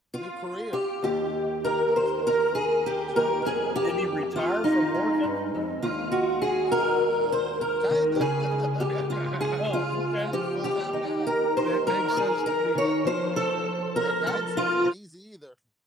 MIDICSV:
0, 0, Header, 1, 2, 480
1, 0, Start_track
1, 0, Tempo, 607903
1, 803, Time_signature, 4, 2, 24, 8
1, 2252, Tempo, 595238
1, 7052, Tempo, 609137
1, 9452, Tempo, 598205
1, 11932, End_track
2, 0, Start_track
2, 0, Title_t, "Steel-string acoustic guitar"
2, 0, Program_c, 0, 25
2, 107, Note_on_c, 0, 65, 78
2, 576, Note_on_c, 0, 67, 74
2, 586, Note_off_c, 0, 65, 0
2, 809, Note_on_c, 0, 39, 62
2, 810, Note_off_c, 0, 67, 0
2, 819, Note_on_c, 0, 67, 77
2, 1299, Note_on_c, 0, 70, 83
2, 1537, Note_off_c, 0, 70, 0
2, 1548, Note_on_c, 0, 72, 79
2, 1781, Note_off_c, 0, 72, 0
2, 1782, Note_off_c, 0, 67, 0
2, 1790, Note_on_c, 0, 70, 88
2, 2009, Note_off_c, 0, 70, 0
2, 2012, Note_on_c, 0, 68, 83
2, 2252, Note_off_c, 0, 68, 0
2, 2260, Note_on_c, 0, 67, 82
2, 2487, Note_off_c, 0, 39, 0
2, 2496, Note_on_c, 0, 39, 54
2, 2501, Note_on_c, 0, 70, 83
2, 2732, Note_off_c, 0, 39, 0
2, 2735, Note_on_c, 0, 41, 61
2, 2739, Note_off_c, 0, 70, 0
2, 2740, Note_off_c, 0, 67, 0
2, 2745, Note_on_c, 0, 68, 82
2, 2978, Note_off_c, 0, 68, 0
2, 2981, Note_on_c, 0, 67, 91
2, 3457, Note_off_c, 0, 67, 0
2, 3465, Note_on_c, 0, 65, 74
2, 3694, Note_on_c, 0, 63, 69
2, 3940, Note_on_c, 0, 56, 41
2, 4169, Note_off_c, 0, 41, 0
2, 4172, Note_on_c, 0, 43, 64
2, 4176, Note_off_c, 0, 65, 0
2, 4410, Note_off_c, 0, 43, 0
2, 4425, Note_on_c, 0, 41, 59
2, 4645, Note_off_c, 0, 41, 0
2, 4648, Note_on_c, 0, 39, 61
2, 4649, Note_off_c, 0, 63, 0
2, 4649, Note_on_c, 0, 65, 79
2, 4883, Note_on_c, 0, 66, 80
2, 5122, Note_off_c, 0, 65, 0
2, 5126, Note_on_c, 0, 68, 79
2, 5364, Note_off_c, 0, 68, 0
2, 5368, Note_on_c, 0, 70, 94
2, 5605, Note_off_c, 0, 66, 0
2, 5848, Note_off_c, 0, 70, 0
2, 5858, Note_on_c, 0, 72, 91
2, 6087, Note_off_c, 0, 72, 0
2, 6090, Note_on_c, 0, 70, 81
2, 6323, Note_on_c, 0, 51, 60
2, 6524, Note_on_c, 0, 67, 66
2, 6562, Note_on_c, 0, 49, 65
2, 6568, Note_off_c, 0, 51, 0
2, 6568, Note_off_c, 0, 70, 0
2, 6571, Note_on_c, 0, 68, 77
2, 6572, Note_off_c, 0, 39, 0
2, 6576, Note_off_c, 0, 56, 0
2, 6576, Note_off_c, 0, 67, 0
2, 6817, Note_on_c, 0, 56, 40
2, 7046, Note_off_c, 0, 68, 0
2, 7049, Note_on_c, 0, 67, 71
2, 7280, Note_off_c, 0, 67, 0
2, 7284, Note_on_c, 0, 65, 75
2, 7522, Note_off_c, 0, 65, 0
2, 7525, Note_on_c, 0, 68, 78
2, 7768, Note_off_c, 0, 68, 0
2, 7783, Note_on_c, 0, 65, 80
2, 8250, Note_off_c, 0, 49, 0
2, 8252, Note_on_c, 0, 53, 52
2, 8253, Note_off_c, 0, 65, 0
2, 8256, Note_on_c, 0, 67, 77
2, 8490, Note_off_c, 0, 67, 0
2, 8494, Note_on_c, 0, 39, 59
2, 8497, Note_off_c, 0, 56, 0
2, 8500, Note_on_c, 0, 67, 76
2, 8518, Note_off_c, 0, 53, 0
2, 8729, Note_on_c, 0, 63, 36
2, 8991, Note_on_c, 0, 70, 81
2, 9223, Note_off_c, 0, 70, 0
2, 9230, Note_on_c, 0, 72, 84
2, 9456, Note_off_c, 0, 67, 0
2, 9462, Note_off_c, 0, 72, 0
2, 9466, Note_on_c, 0, 70, 83
2, 9708, Note_on_c, 0, 68, 85
2, 9931, Note_off_c, 0, 70, 0
2, 9941, Note_on_c, 0, 70, 85
2, 9942, Note_off_c, 0, 68, 0
2, 10173, Note_on_c, 0, 51, 56
2, 10178, Note_off_c, 0, 70, 0
2, 10197, Note_on_c, 0, 73, 93
2, 10385, Note_off_c, 0, 63, 0
2, 10412, Note_on_c, 0, 53, 61
2, 10415, Note_off_c, 0, 51, 0
2, 10416, Note_off_c, 0, 39, 0
2, 10425, Note_off_c, 0, 73, 0
2, 10428, Note_on_c, 0, 72, 90
2, 10665, Note_on_c, 0, 69, 98
2, 11141, Note_off_c, 0, 72, 0
2, 11144, Note_on_c, 0, 70, 91
2, 11382, Note_off_c, 0, 70, 0
2, 11383, Note_off_c, 0, 69, 0
2, 11393, Note_on_c, 0, 69, 90
2, 11634, Note_on_c, 0, 65, 89
2, 11846, Note_off_c, 0, 53, 0
2, 11856, Note_on_c, 0, 53, 61
2, 11932, Note_off_c, 0, 53, 0
2, 11932, Note_off_c, 0, 65, 0
2, 11932, Note_off_c, 0, 69, 0
2, 11932, End_track
0, 0, End_of_file